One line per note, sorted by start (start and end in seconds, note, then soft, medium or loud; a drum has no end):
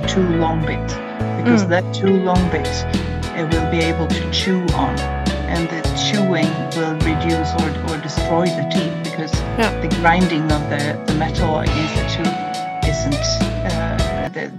0.02 0.91 A1 medium
0.02 0.61 A2 medium
0.02 0.60 E3 medium
0.02 0.61 B3 medium
0.02 0.60 C#4 medium
0.02 0.62 E4 medium
0.02 0.33 C#5 medium
0.33 0.62 B4 medium
0.60 0.90 E3 medium
0.60 0.90 B3 medium
0.60 0.90 C#4 medium
0.60 0.89 E4 medium
0.60 1.17 B4 medium
0.90 2.34 A2 medium
0.90 2.35 E3 medium
0.90 1.19 B3 soft
0.90 1.19 C#4 soft
0.90 1.19 E4 soft
1.19 1.78 A2 medium
1.19 2.08 A2 medium
1.19 1.77 E3 medium
1.19 1.78 B3 medium
1.19 1.78 C#4 medium
1.19 1.79 E4 medium
1.77 2.35 E3 medium
1.77 2.36 B3 medium
1.77 2.36 C#4 medium
1.77 2.36 E4 medium
2.08 2.67 G#4 medium
2.35 3.24 E1 medium
2.35 2.94 E2 medium
2.35 2.94 B2 medium
2.35 2.93 E3 medium
2.35 2.93 G#3 medium
2.35 2.94 B3 medium
2.35 2.94 E4 medium
2.35 kick medium
2.35 closed hi-hat medium
2.64 3.19 B4 medium
2.64 closed hi-hat medium
2.93 3.23 E3 medium
2.93 3.22 G#3 medium
2.93 3.22 B3 medium
2.93 3.21 E4 medium
2.93 snare loud
2.93 closed hi-hat medium
3.22 4.68 E2 medium
3.22 4.67 B2 medium
3.22 3.50 E3 soft
3.22 3.51 G#3 soft
3.22 3.51 B3 soft
3.22 3.52 E4 soft
3.22 closed hi-hat medium
3.51 4.10 E2 medium
3.51 4.40 E2 medium
3.51 4.10 B2 medium
3.51 4.09 E3 medium
3.51 4.10 G#3 medium
3.51 4.10 B3 medium
3.51 4.11 E4 medium
3.51 3.82 B4 medium
3.51 kick medium
3.51 closed hi-hat medium
3.81 4.09 C#5 medium
3.81 closed hi-hat medium
4.09 4.39 E3 medium
4.09 4.38 G#3 medium
4.09 4.37 B3 medium
4.09 4.37 E4 medium
4.09 4.40 B4 medium
4.09 snare loud
4.09 closed hi-hat medium
4.38 4.67 E3 soft
4.38 4.67 G#3 soft
4.38 4.67 B3 soft
4.38 4.68 E4 soft
4.38 4.95 B4 medium
4.38 closed hi-hat medium
4.67 5.57 C#2 medium
4.67 5.26 C#3 medium
4.67 5.25 E3 medium
4.67 5.26 G#3 medium
4.67 5.27 B3 medium
4.67 5.27 E4 medium
4.67 kick medium
4.67 closed hi-hat medium
4.97 5.29 C#5 medium
4.97 closed hi-hat medium
5.25 5.55 E3 medium
5.25 5.56 G#3 medium
5.25 5.55 B3 medium
5.25 5.54 E4 medium
5.25 snare loud
5.25 closed hi-hat medium
5.30 5.37 D5 loud
5.55 7.00 C#3 medium
5.55 7.01 E3 medium
5.55 5.84 G#3 soft
5.55 5.84 B3 soft
5.55 5.84 E4 soft
5.55 closed hi-hat medium
5.59 6.17 C#5 medium
5.84 6.43 C#3 medium
5.84 6.72 C#3 medium
5.84 6.41 E3 medium
5.84 6.41 G#3 medium
5.84 6.43 B3 medium
5.84 6.43 E4 medium
5.84 kick medium
5.84 closed hi-hat medium
6.13 closed hi-hat medium
6.18 6.46 E5 medium
6.42 6.71 E3 medium
6.42 6.71 G#3 medium
6.42 6.71 B3 medium
6.42 6.70 E4 medium
6.42 6.74 C#5 medium
6.42 snare loud
6.42 closed hi-hat medium
6.71 7.00 G#3 soft
6.71 7.00 B3 soft
6.71 7.00 E4 soft
6.71 closed hi-hat medium
6.76 7.28 B4 medium
7.00 7.59 E2 medium
7.00 7.89 E2 medium
7.00 7.59 B2 medium
7.00 7.58 E3 medium
7.00 7.58 G#3 medium
7.00 7.60 B3 medium
7.00 7.61 E4 medium
7.00 kick loud
7.00 closed hi-hat medium
7.30 8.21 B4 medium
7.30 closed hi-hat medium
7.58 7.88 E3 medium
7.58 7.88 G#3 medium
7.58 7.87 B3 medium
7.58 7.86 E4 medium
7.58 snare loud
7.58 closed hi-hat medium
7.87 9.32 E2 medium
7.87 9.31 B2 medium
7.87 8.16 E3 soft
7.87 8.16 G#3 soft
7.87 8.17 B3 soft
7.87 8.17 E4 soft
7.87 closed hi-hat medium
8.16 8.75 E2 medium
8.16 8.75 B2 medium
8.16 8.75 E3 medium
8.16 9.05 E3 medium
8.16 8.75 G#3 medium
8.16 8.76 B3 medium
8.16 8.77 E4 medium
8.16 8.79 E5 medium
8.16 kick medium
8.16 closed hi-hat medium
8.46 closed hi-hat medium
8.75 9.34 E3 medium
8.75 9.34 G#3 medium
8.75 9.34 B3 medium
8.75 9.35 E4 medium
8.75 9.05 D5 medium
8.75 snare loud
8.75 closed hi-hat medium
9.04 9.64 C#5 medium
9.04 closed hi-hat medium
9.33 10.21 A1 medium
9.33 9.92 A2 medium
9.33 9.90 E3 medium
9.33 9.91 B3 medium
9.33 9.92 C#4 medium
9.33 9.92 E4 medium
9.33 kick medium
9.33 closed hi-hat medium
9.62 9.91 B4 medium
9.62 closed hi-hat medium
9.91 10.20 E3 medium
9.91 10.21 B3 medium
9.91 10.21 C#4 medium
9.91 10.20 E4 medium
9.91 10.19 B4 medium
9.91 snare loud
9.91 closed hi-hat medium
10.21 11.64 A2 medium
10.21 11.65 E3 medium
10.21 10.50 B3 soft
10.21 10.50 C#4 soft
10.21 10.50 E4 soft
10.21 11.34 C#5 medium
10.21 closed hi-hat medium
10.50 10.94 A2 medium
10.50 11.08 A2 medium
10.50 11.07 E3 medium
10.50 11.07 B3 medium
10.50 11.08 C#4 medium
10.50 11.09 E4 medium
10.50 kick medium
10.50 closed hi-hat medium
10.79 closed hi-hat medium
11.08 11.35 B1 medium
11.08 11.65 E3 medium
11.08 11.66 B3 medium
11.08 11.66 C#4 medium
11.08 11.66 E4 medium
11.08 snare medium
11.08 closed hi-hat medium
11.37 11.63 A1 medium
11.37 11.68 B4 medium
11.37 kick medium
11.37 closed hi-hat medium
11.66 11.77 A1 medium
11.66 11.95 A2 medium
11.66 11.95 E3 medium
11.66 11.95 A3 medium
11.66 11.95 C#4 medium
11.66 11.94 E4 medium
11.66 11.94 A4 medium
11.66 kick loud
11.66 crash loud
11.95 12.17 A1 medium
11.95 12.24 A3 soft
11.95 12.25 C#4 medium
11.95 12.24 E4 medium
11.95 12.26 C#5 medium
11.95 kick medium
11.95 closed hi-hat medium
12.25 12.53 E3 medium
12.25 12.54 A3 medium
12.25 12.53 C#4 medium
12.25 12.52 E4 medium
12.25 12.85 F#5 medium
12.25 snare loud
12.25 closed hi-hat medium
12.53 12.82 A3 soft
12.53 12.82 C#4 soft
12.53 12.82 E4 soft
12.53 closed hi-hat medium
12.82 13.99 A1 medium
12.82 13.41 A2 medium
12.82 13.39 E3 medium
12.82 13.40 A3 medium
12.82 13.40 C#4 medium
12.82 13.41 E4 medium
12.82 13.11 E5 medium
12.82 kick medium
12.82 closed hi-hat medium
13.12 13.99 E5 loud
13.12 closed hi-hat medium
13.40 13.98 E3 medium
13.40 13.99 A3 medium
13.40 13.99 C#4 medium
13.40 13.99 E4 medium
13.40 snare loud
13.40 closed hi-hat medium
13.70 13.98 A2 medium
13.70 13.98 E3 medium
13.70 13.98 A3 medium
13.70 13.97 C#4 medium
13.70 13.97 E4 medium
13.70 closed hi-hat medium
13.98 14.21 E1 medium
13.98 14.27 E2 medium
13.98 14.27 B2 medium
13.98 14.27 E3 medium
13.98 14.27 G#3 medium
13.98 14.27 B3 medium
13.98 14.26 E4 medium
13.98 14.27 E5 loud
13.98 kick loud
13.98 closed hi-hat medium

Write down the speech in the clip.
too long bit because mm. that too long bit uh, will be able to chew on and the chewing will reduce or, or destroy the teeth because yeah. the grinding of the, the metal against the tooth isn't uh, that,